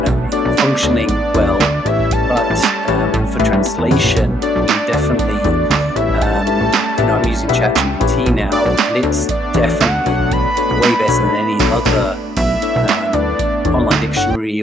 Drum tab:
CC |----------------|----------------|----------------|----------------|
HH |x-x-x-x-x-x-x-x-|x-x-x-x-x-x-x-o-|x-x-x-x-x-x-x-x-|x-x-x-x-x-x-x-x-|
CP |----x-------x---|----x-----------|----x-------x---|----x-------x---|
SD |----o-------o---|----o-----------|----o-------o---|----o-------o---|
T1 |----------------|------------o---|----------------|----------------|
T2 |----------------|--------------o-|----------------|----------------|
FT |----------------|---------------o|----------------|----------------|
BD |o-------o-o----o|o-------o-o-----|o-------o-o----o|o-------o-----o-|

CC |----------------|----------x-x---|x---------------|
HH |x-x-x-x-x-x-x-x-|x-x-x-x---------|x-x-x-x-x-x-x-x-|
CP |----x-------x---|----x-----------|----x-------x---|
SD |----o-------o---|----o-----o-o---|----o-------o---|
T1 |----------------|----------------|----------------|
T2 |----------------|----------------|----------------|
FT |----------------|----------------|----------------|
BD |o-------o-o----o|o---------o-o---|o-------o-o----o|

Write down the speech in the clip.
know, functioning well. But um, for translation, I mean, definitely, um, you know, I'm using ChatGPT now, and it's definitely way better than any other um, online dictionary